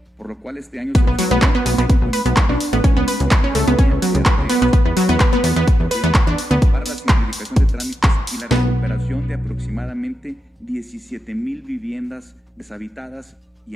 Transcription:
0.95 B3 B4, kick, closed hi-hat
1.07 B1 B3 B4
1.19 F#3 F#4, open hi-hat
1.31 B1 B3 B4, closed hi-hat
1.42 B4 B5, kick, clap, closed hi-hat
1.55 B3 B4
1.66 B1 B3 B4, open hi-hat
1.78 B1 B3 B4, closed hi-hat
1.90 kick, closed hi-hat
2.02 B1
2.13 B4 B5, open hi-hat
2.26 B1 B3 B4, closed hi-hat
2.36 kick, clap, closed hi-hat
2.49 B1 D4 D5
2.60 open hi-hat
2.73 A1 B3 B4, closed hi-hat
2.84 C#4 C#5, kick, closed hi-hat
2.97 C#2 B3 B4
3.08 B4 B5, open hi-hat
3.20 C#2, closed hi-hat
3.31 kick, clap, closed hi-hat
3.44 C#4 C#5
3.55 C#2 A3 A4, open hi-hat
3.67 C#2 B3 B4, closed hi-hat
3.79 C#4 C#5, kick, closed hi-hat
3.91 C#2
4.02 F#3 F#4, open hi-hat
4.15 C#2, closed hi-hat
4.26 B4 B5, kick, clap, closed hi-hat
4.38 C#2
4.49 B3 B4, open hi-hat
4.62 B1 B3 B4, closed hi-hat
4.73 B3 B4, kick, closed hi-hat
4.86 E2 B3 B4
4.97 F#3 F#4, open hi-hat
5.09 E2 B3 B4, closed hi-hat
5.20 B4 B5, kick, clap, closed hi-hat
5.33 B3 B4
5.44 E2 B3 B4, open hi-hat
5.56 E2 B3 B4, closed hi-hat
5.67 kick, closed hi-hat
5.80 E2
5.91 B4 B5, open hi-hat
6.04 E2 B3 B4, closed hi-hat
6.14 kick, clap, closed hi-hat
6.27 E2 D4 D5
6.38 open hi-hat
6.51 D2 B3 B4, closed hi-hat
6.62 kick, closed hi-hat
6.86 open hi-hat
6.98 closed hi-hat
7.09 kick, clap, closed hi-hat
7.33 open hi-hat
7.45 closed hi-hat
7.56 kick, closed hi-hat
7.69 closed hi-hat
7.80 open hi-hat
7.93 closed hi-hat
8.03 kick, clap, closed hi-hat
8.27 open hi-hat
8.40 closed hi-hat
8.51 B1 B3, snare

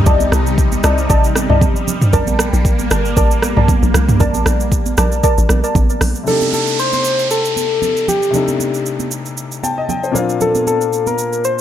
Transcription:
Already playing: C3 G3 D#4
0.06 C2 D5 D#5 A5, kick, low conga, shaker
0.20 high conga, shaker
0.32 C2, cross-stick, high conga, shaker
0.47 shaker
0.58 kick, shaker
0.72 high conga, shaker
0.83 C2 D5 D#5 A5, cross-stick, shaker
0.98 shaker
1.09 A1 D5 D#5 A5, kick, shaker
1.24 shaker
1.35 cross-stick, high conga, shaker
1.50 C2 D5 D#5 A5, mid tom
1.61 kick, high conga, low conga, shaker
1.76 shaker
1.87 A#3, high conga, low conga, shaker
2.02 mid tom, shaker
2.13 A#1 A#4 D5 A5, kick, low conga, shaker
2.27 high conga, shaker
2.39 cross-stick, high conga, shaker
2.53 A#1, shaker
2.65 kick, shaker
2.79 high conga, shaker
2.91 G1 A#4 D5 A5, cross-stick, shaker
3.05 shaker
3.16 A1 A#4 D5 A5, kick, shaker
3.31 shaker
3.42 cross-stick, high conga, shaker
3.57 A#1 A#4 D5 A5, mid tom
3.68 kick, high conga, low conga, shaker
3.83 A#1, shaker
3.94 C2, cross-stick, high conga, low conga, shaker
4.09 mid tom, shaker
4.20 A#1 A#4 D5 A5, kick, low conga, shaker
4.34 high conga, shaker
4.46 A#1, cross-stick, high conga, shaker
4.60 shaker
4.72 kick, shaker
4.86 high conga, shaker
4.97 A#1 A#4 D5 A5, cross-stick, low conga, shaker
5.12 shaker
5.23 A#4 D5 A5, kick, shaker
5.38 A1, shaker
5.49 A#1, cross-stick, high conga, shaker
5.63 A#4 D5 A5, shaker
5.75 A1, kick, high conga, low conga, shaker
5.90 shaker
6.01 A#1, cross-stick, open hi-hat, high conga, low conga, shaker
6.15 shaker
6.23 C3 A3 D4, downlifter, low conga, shaker
6.28 D#4 G4 A4
6.41 high conga, shaker
6.53 A4, high conga, shaker
6.67 shaker
6.79 C5, shaker
6.93 C5, high conga, shaker
7.04 shaker
7.19 shaker
7.31 A4, shaker
7.45 shaker
7.56 high conga, shaker
7.82 high conga, low conga, shaker
7.97 shaker
8.08 G4, high conga, low conga, shaker
8.23 shaker
8.31 C3 A3 D4, low conga, shaker
8.36 D#4 A4
8.48 high conga, shaker
8.60 high conga, shaker
8.74 shaker
8.86 shaker
9.00 high conga, shaker
9.11 shaker
9.26 shaker
9.37 shaker
9.52 shaker
9.63 G5 A5, high conga, shaker
9.78 D#5
9.89 G5, high conga, low conga, shaker
10.03 C5, shaker
10.12 A#2 A#3 C4 F5, high conga, low conga, shaker
10.17 D4 F4
10.29 shaker
10.41 A4, low conga, shaker
10.55 high conga, shaker
10.67 A4, high conga, shaker
10.81 shaker
10.93 shaker
11.07 A#4, high conga, shaker
11.18 shaker
11.33 shaker
11.44 C5, shaker

